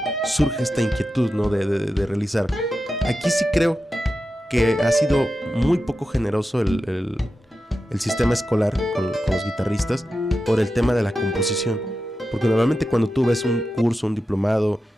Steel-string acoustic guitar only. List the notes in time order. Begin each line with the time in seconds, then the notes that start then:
Already playing: G3
0.06 D#5
0.23 G5
0.40 E4 D#5
0.58 C5
0.72 E4
0.77 C5
0.93 C3
1.24 E4
1.43 G3
1.96 G3
2.49 G3 A#4
2.71 C5
2.89 D#5
3.01 G3 F5
3.24 D5
3.54 B4
3.92 E5
4.06 D3
4.56 A4 B4
4.79 D5
4.94 C5
5.09 F3 C5
5.42 C4
5.62 A3
6.14 C3
6.67 A3
7.20 C3
7.51 E4
7.71 G3
8.09 E5
8.24 G3
8.75 G3 A4
8.95 D5
9.13 C5
9.26 C3
9.31 E5
9.59 E4
9.79 E3
10.11 F3
10.31 G3 A4
10.46 B4
10.62 G4
10.82 D4
11.15 G4
11.33 C3 G3 E4 G4 A#4
11.87 G3
12.20 C5
12.39 C3 G4
12.91 G3
13.23 G4
13.43 C3 A#4
13.78 C5